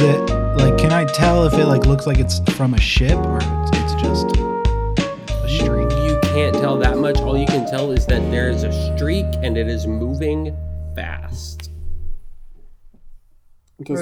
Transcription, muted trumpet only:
0.00 C#5
0.30 D#5
3.13 F#4
3.43 G#4
4.06 A#4
4.37 A#4
5.00 C#5
5.30 D5
8.11 D#5

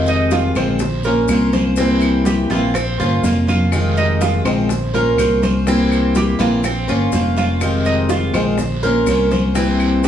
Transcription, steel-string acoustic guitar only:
Already playing: C3 D#3 G#3 C4 F4
0.56 D#3 G#3 C4 F4
0.82 muted steel-string acoustic guitar stroke
1.05 A#3 C#4 F4 C5
1.30 A#3 C#4 F4 C5
1.77 C3 E3 A#3 C4 E4
2.51 E3 A#3 C4 E4
2.76 muted steel-string acoustic guitar stroke
3.00 A#3 C#4 F4 C5
3.24 A#3 C#4 F4 C5
3.72 C3 D#3 G#3 C4 F4
4.46 D#3 G#3 C4 F4
4.70 muted steel-string acoustic guitar stroke
4.94 A#3 C#4 F4 C5
5.17 A#3 C#4 F4 C5
5.66 C3 E3 A#3 C4 E4
6.39 E3 A#3 C4 E4
6.63 muted steel-string acoustic guitar stroke
6.88 A#3 C#4 F4 C5
7.13 A#3 C#4 F4 C5
7.60 C3 D#3 G#3 C4 F4
8.34 D#3 G#3 C4 F4
8.59 muted steel-string acoustic guitar stroke
8.83 A#3 C#4 F4 C5
9.08 A#3 C#4 F4 C5
9.55 C3 E3 A#3 C4 E4

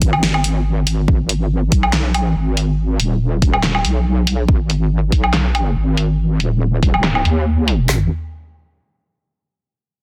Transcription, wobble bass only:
Already playing: G#1
0.23 G#1
1.08 G#1
1.72 B1
2.16 A#1
2.36 G#1
3.00 D#1
3.85 B1
4.48 G#1
5.12 B1
5.76 G#1
6.40 D#1
6.99 D1
7.25 D#2
7.89 G#1

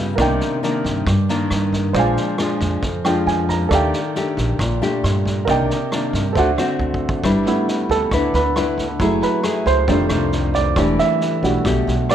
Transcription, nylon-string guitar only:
Already playing: C#3 G3 B3 F4
0.18 C3 D#3 A#3 D4
0.63 D#3 A#3 D4
1.07 G2
1.29 D#3 A#3 D4
1.96 A#2 F3 G#3 D4
2.40 F3 G#3 D4
2.83 F2
3.05 F3 G#3 D4
3.72 D#3 A3 D4 G4
4.16 A3 D4 G4
4.61 A#2
4.82 A3 D4 G4
5.48 C3 D#3 A#3 D4
5.92 D#3 A#3 D4
6.37 D3 A3 C4 F#4
6.58 A3 C4 F#4
7.24 G3 D4 E4 B4
8.12 D3 D4 E4 B4
8.57 D4 E4 B4
9.00 F#3 A3 E4 G#4
9.43 A3 E4 G#4
9.88 F2 D#3 A3 D4
10.11 D#3 A3 D4
10.77 E3 A3 D4 G4
11.65 B2 A3 D4 G4
12.10 A3 D4 G4

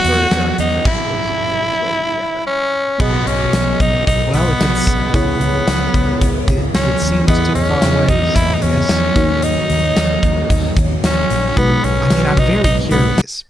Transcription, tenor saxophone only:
Already playing: F#4
0.60 D#4
0.87 E4
2.46 C#4
3.00 B3
3.27 C#4
3.81 D#4
4.07 D#4
4.34 B3
5.15 B3
6.75 C#4
7.27 B3
7.55 C#4
8.08 D#4
8.35 E4
8.55 D#4
8.62 C#4
9.43 D#4
11.04 C#4
11.57 B3
11.84 C#4
12.38 D#4
12.64 D#4
12.91 B3

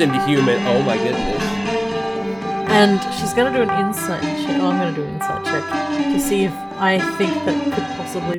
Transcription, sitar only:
0.09 G4
0.36 G3
0.62 G4
0.89 A3
1.12 B3
1.32 A3
1.40 G3
1.65 A3
1.91 G4
2.41 G4
2.69 B3
2.95 G4
3.19 G4
3.45 G4
3.69 G4
3.97 E4
4.22 D4
4.47 C#4
4.70 B3
5.22 G4
5.46 E4
5.73 D4
5.90 D4
5.98 C#4
6.23 B3
6.47 G4
6.72 G4
6.99 E4
7.23 D4
7.48 C#4
7.72 B3
8.21 G4

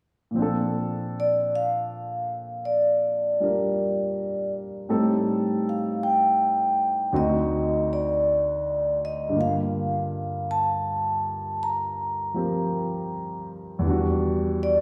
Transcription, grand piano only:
0.31 A#2 F3
0.36 C4 D4
0.42 A4
3.40 G3 D4 F4 A#4
4.89 A2 G3 C4 D#4 A4
7.13 D2 D3 C4 D#4 F#4
9.29 G2 D3
9.36 A#3 F4
12.34 F3 C4 G4 A#4
13.79 E2 E3
13.84 G3 D4
13.90 F#4

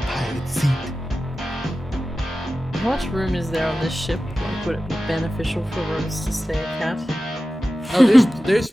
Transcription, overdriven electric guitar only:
0.02 F2 C3 F3
0.30 F2 C3
0.56 F2 C3 F3
0.84 F2 C3
1.10 F2 C3
1.38 F2 C3 F3
1.66 F2 C3
1.92 F2 C3
2.18 F2 C3 F3
2.46 F2 C3
2.73 F2 C3 F3
3.01 F2 C3
3.27 F2 C3
3.54 F2 C3 F3
3.82 F2 C3
4.09 F2 C3
4.36 G#2 D#3 G#3
4.63 G#2 D#3
4.90 G#2 D#3 G#3
5.18 G#2 D#3
5.45 G#2 D#3
5.72 G#2 D#3 G#3
5.97 G#2 D#3
6.26 G#2 D#3
6.53 D#3 A#3 D#4
6.82 D#3 A#3
7.09 D#3 A#3 D#4
7.36 D#3 A#3
7.62 D#3 A#3
7.89 D#3 A#3 D#4
8.16 D#3 A#3
8.44 D#3 A#3

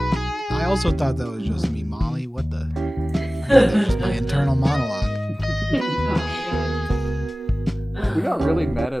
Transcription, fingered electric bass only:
Already playing: B1
0.50 B1
0.88 D#2
1.46 D#2
2.01 D#3
2.38 D#2
2.97 D#2
3.51 A#1
3.89 G#1
4.47 D#2
5.02 G#2
5.39 G#1
5.98 D#2
6.53 D#2
6.90 C#2
7.49 G#1
8.03 G#2
8.41 D#2

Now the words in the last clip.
I also thought that was just uh-huh. me, Molly. What the? I thought that was just my internal monologue. Oh my god. We got really oh. meta